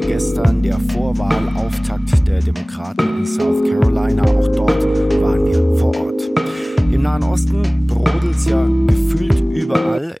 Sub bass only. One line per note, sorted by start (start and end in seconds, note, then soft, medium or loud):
0.03 0.40 F#1 loud
0.45 2.10 G1 loud
2.13 2.50 D2 loud
3.83 5.48 G#1 loud
5.52 5.89 D#2 loud
6.78 7.15 C2 loud
7.21 8.86 C2 loud
8.89 9.26 G1 medium